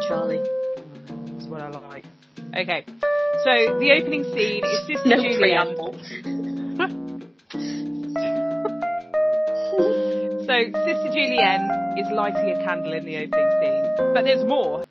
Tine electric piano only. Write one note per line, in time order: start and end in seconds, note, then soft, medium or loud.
0.00 0.11 D#3 medium
0.00 0.11 G3 soft
0.00 0.11 G#3 medium
0.00 0.11 A#3 medium
0.00 0.12 D5 loud
0.11 0.41 D#3 soft
0.11 0.41 G3 soft
0.11 0.41 G#3 soft
0.11 0.41 A#3 medium
0.11 0.72 C5 medium
1.08 1.53 D3 medium
1.08 1.54 E3 soft
1.08 1.54 A#3 medium
2.37 2.66 D3 soft
2.37 2.67 E3 soft
2.37 2.67 A#3 medium
3.03 3.69 D5 loud
3.67 6.21 E3 medium
3.67 6.21 F#3 medium
3.67 6.21 B3 medium
3.67 4.66 B4 loud
4.63 4.77 D5 loud
4.95 5.29 C#5 loud
5.27 5.88 B4 medium
6.24 7.17 F3 medium
6.24 7.18 A#3 soft
6.24 7.18 C#4 medium
7.54 8.79 E3 medium
7.54 8.79 A#3 soft
7.54 8.79 D4 medium
8.16 8.84 E5 loud
8.82 8.97 F5 loud
9.14 9.81 D#5 loud
9.78 11.36 G3 medium
9.78 11.36 G#3 medium
9.78 11.37 D#4 medium
9.78 10.40 C5 medium
10.74 11.42 D#5 medium
11.38 13.94 F3 medium
11.38 13.95 G3 medium
11.38 13.95 C#4 medium
11.38 11.73 G5 loud
11.70 12.38 F5 loud
12.35 12.97 D#5 medium
13.33 14.00 D#5 loud
13.98 14.43 F3 medium
13.98 14.44 A#3 medium
13.98 14.44 C4 medium
13.98 14.84 C5 loud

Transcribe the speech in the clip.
Charlie. Oh, that's what I like. Okay, so the opening scene is Sister No Julienne. preamble. So Sister Julienne is lighting a candle in the opening scene, but there's more.